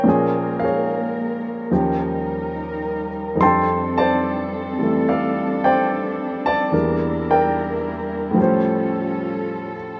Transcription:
Already playing: grand piano C#5 G5
0.04 grand piano A#2 F3 A#3, cello section A#4
0.08 cello section G#3 A#3, grand piano C#4 G#4
0.59 grand piano F5
0.64 grand piano G#4 C#5
1.71 grand piano D#2 D#3 F3 C#4 G4, cello section G3 D#4 A#4
3.36 grand piano F2 F3
3.41 grand piano G3 D4 G5 A5 C6, cello section C4 D4 A4
3.46 grand piano A4
3.98 grand piano C5 D5 A5
4.79 grand piano E3 G3 A3 A4
5.09 grand piano A4 D5 F5
5.64 grand piano C5 D5 G5
6.46 grand piano D5 A5
6.72 grand piano E2 E3 G3 D4 A#4, cello section A#3 E4 A#4
7.31 grand piano A#4 D5 G5
8.31 grand piano A2 F3
8.37 grand piano G3 C#4, cello section C#4 F4 A4
8.42 grand piano C5

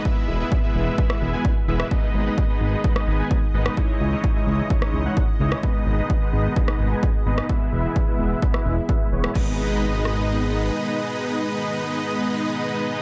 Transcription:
Already playing: analog synth pad G#3
0.05 analog synth pad B2 E3 E4, supersaw synth G#3 B3 E4 B4 E5, kick
0.28 analog synth bass E1
0.40 supersaw synth G#3 B3 E4 B4 E5
0.52 kick
0.63 supersaw synth G#3 B3 E4 B4 E5
0.75 analog synth bass E1
0.98 supersaw synth G#3 B3 E4 B4 E5, kick
1.10 cross-stick
1.21 analog synth bass E1
1.33 supersaw synth G#3 B3 E4 B4 G#5
1.45 kick
1.68 analog synth bass E1, supersaw synth G#3 B3 E4 B4 E5
1.80 cross-stick
1.91 analog synth pad D#3 D#5, supersaw synth G#3 B3 D#4 B4 D#5, kick
2.15 analog synth bass G#1
2.26 supersaw synth G#3 B3 D#4 B4 D#5
2.38 kick
2.49 supersaw synth G#3 B3 D#4 B4 D#5
2.61 analog synth bass G#1
2.84 supersaw synth G#3 B3 D#4 B4 D#5, kick
2.96 cross-stick
3.08 analog synth bass G#1
3.19 supersaw synth G#3 B3 D#4 B4 G#5
3.31 kick
3.54 analog synth bass G#1, supersaw synth G#3 B3 D#4 B4 D#5
3.66 cross-stick
3.77 analog synth pad C#3 E3, supersaw synth G#3 D#4 E4 C#5 D#5, kick
4.01 analog synth bass C#2
4.12 supersaw synth G#3 D#4 E4 C#5 D#5
4.24 kick
4.36 supersaw synth G#3 D#4 E4 C#5 D#5
4.47 analog synth bass C#2
4.70 supersaw synth G#3 D#4 E4 C#5 D#5, kick
4.82 cross-stick
4.94 analog synth bass C#2
5.05 supersaw synth G#3 D#4 E4 C#5 F#5
5.17 kick
5.40 analog synth bass C#2, supersaw synth G#3 D#4 E4 C#5 D#5
5.52 cross-stick
5.63 analog synth pad B2 D#3 G#3, supersaw synth G#3 B3 D#4 B4 D#5, kick
5.87 analog synth bass G#1
5.98 supersaw synth G#3 B3 D#4 B4 D#5
6.10 kick
6.22 supersaw synth G#3 B3 D#4 B4 D#5
6.33 analog synth bass G#1
6.56 supersaw synth G#3 B3 D#4 B4 D#5, kick
6.68 cross-stick
6.80 analog synth bass G#1
6.91 supersaw synth G#3 B3 D#4 B4 G#5
7.03 kick
7.26 analog synth bass G#1, supersaw synth G#3 B3 D#4 B4 D#5
7.38 cross-stick
7.49 analog synth pad B2 E3 E4, supersaw synth G#3 B3 E4 B4 E5, kick
7.73 analog synth bass E1
7.84 supersaw synth G#3 B3 E4 B4 E5
7.96 kick
8.08 supersaw synth G#3 B3 E4 B4 E5
8.19 analog synth bass E1
8.42 supersaw synth G#3 B3 E4 B4 E5, kick
8.54 cross-stick
8.66 analog synth bass E1
8.89 supersaw synth G#3 B3 E4 B4 E5, kick
9.12 analog synth bass E1, supersaw synth G#3 B3 E4 B4 C#5
9.24 cross-stick
9.35 analog synth bass G#1, analog synth pad B2 D#3 G#3 D#4, supersaw synth G#3 B3 D#4 B4 D#5, kick, crash
10.05 cross-stick

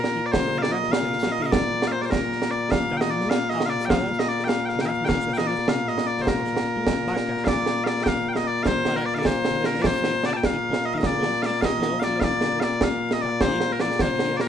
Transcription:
Already playing: bagpipes A#2 A#3 A#4
0.04 snare
0.26 bagpipes D5
0.32 bagpipes C5, concert bass drum, snare
0.58 bagpipes F5
0.62 bagpipes D5, snare
0.72 bagpipes D#5
0.83 snare
0.92 bagpipes F5, snare
1.13 snare
1.23 snare
1.32 bagpipes D#5
1.42 bagpipes D#5 F5, snare
1.52 bagpipes D5, concert bass drum, snare
1.82 snare
1.87 bagpipes F5
1.92 bagpipes C5
2.01 bagpipes C5 D5, snare
2.11 bagpipes A#4, concert bass drum, snare
2.32 snare
2.42 snare
2.51 bagpipes D5
2.71 bagpipes F5, concert bass drum, snare
2.97 bagpipes D#5 G5
3.01 snare
3.11 bagpipes D5
3.21 snare
3.30 bagpipes F5, snare
3.50 bagpipes D#5, snare
3.60 snare
3.66 bagpipes D5 F5
3.81 snare
3.85 bagpipes G5
3.90 bagpipes F5, concert bass drum, snare
4.19 bagpipes D#5, snare
4.29 bagpipes D5
4.40 snare
4.44 bagpipes F5 G5
4.49 snare
4.65 bagpipes F5 G5, snare
4.79 bagpipes G5, snare
4.85 bagpipes D#5 F5
5.05 bagpipes F5 G5
5.09 concert bass drum, snare
5.33 bagpipes G5
5.37 bagpipes D#5, snare
5.47 bagpipes D5
5.58 snare
5.68 bagpipes F5, snare
5.88 bagpipes D#5, snare
5.98 snare
6.07 bagpipes D5
6.18 snare
6.22 bagpipes C5
6.27 bagpipes A#4, concert bass drum, snare
6.47 snare
6.57 snare
6.87 concert bass drum, snare
7.07 snare
7.17 snare
7.37 snare
7.45 bagpipes D5 F5, concert bass drum, snare
7.66 snare
7.84 bagpipes D5 F5, snare
8.03 bagpipes G5, concert bass drum, snare
8.08 bagpipes F5
8.29 bagpipes G5
8.33 bagpipes D#5 F5, snare
8.47 bagpipes D5
8.63 bagpipes C5 F5, concert bass drum, snare
8.85 snare
8.96 bagpipes A#4, snare
9.06 bagpipes D5
9.15 bagpipes F5, snare
9.19 bagpipes D5
9.25 bagpipes C5, concert bass drum, snare
9.45 snare
9.64 bagpipes A#4, snare
9.82 bagpipes D5, concert bass drum, snare
9.86 bagpipes C5
10.04 snare
10.24 bagpipes D5, snare
10.33 bagpipes G5 A5
10.43 bagpipes F5, concert bass drum, snare
10.73 snare
10.85 bagpipes D#5
10.94 bagpipes D#5 F5
11.03 bagpipes D5, concert bass drum, snare
11.23 snare
11.33 snare
11.42 bagpipes D5 F5, snare
11.52 snare
11.61 bagpipes D#5 F5, concert bass drum, snare
11.82 snare
12.00 bagpipes F5, snare
12.04 bagpipes D5
12.20 bagpipes D5 F5, concert bass drum, snare
12.41 snare
12.60 bagpipes D5 F5, snare
12.81 bagpipes F5, concert bass drum, snare
13.11 bagpipes D#5, snare
13.22 bagpipes D5
13.41 bagpipes C5, concert bass drum, snare
13.60 snare
13.70 bagpipes A#4, snare
13.80 bagpipes D5, snare
13.90 snare
13.99 bagpipes C5, concert bass drum, snare
14.19 snare
14.37 bagpipes D5, snare
14.41 bagpipes A#4

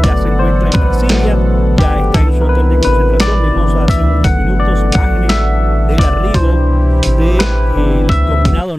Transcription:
Already playing: analog synth pad B2 E3
0.03 analog synth bass G1, analog synth pad D3 A4 F#5, tine electric piano F#3 A3 B3 D5, kick, closed hi-hat
0.39 tine electric piano C5
0.72 analog synth bass A1, tine electric piano B4, kick, closed hi-hat
1.09 tine electric piano F#3 A3 B3, snare, closed hi-hat
1.78 analog synth bass G1, tine electric piano G4, kick, closed hi-hat
2.14 analog synth bass C2, analog synth pad C3 E3 E4 B4, tine electric piano E3 B3 D4 A4, kick, closed hi-hat
2.41 tine electric piano A#4
2.49 tine electric piano B4
2.83 analog synth bass A1, tine electric piano B4, closed hi-hat
3.20 tine electric piano D5, snare, closed hi-hat
3.55 analog synth bass G1, tine electric piano E3 B3 D4
3.88 analog synth bass D2, tine electric piano E5, kick, closed hi-hat
4.24 analog synth bass G1, analog synth pad D3 F#4 A4, tine electric piano F#3 A3 B3 F#5, kick, closed hi-hat
4.60 tine electric piano D5
4.92 analog synth bass A1, tine electric piano F#5, kick, closed hi-hat
5.29 tine electric piano E5, snare, closed hi-hat
5.98 analog synth bass G1, tine electric piano D5, kick, closed hi-hat
6.33 analog synth bass C2, tine electric piano B2 E3 D4 C5, analog synth pad E3 E4 G4, kick, closed hi-hat
7.03 analog synth bass A1, closed hi-hat
7.39 tine electric piano B4, snare, closed hi-hat
7.76 analog synth bass G1, tine electric piano E3 B3 D4
8.09 analog synth bass D2, tine electric piano E5, kick, closed hi-hat
8.45 analog synth bass G1, analog synth pad B2 D3 F#4 A4, tine electric piano F#3 A3 B3, kick, closed hi-hat

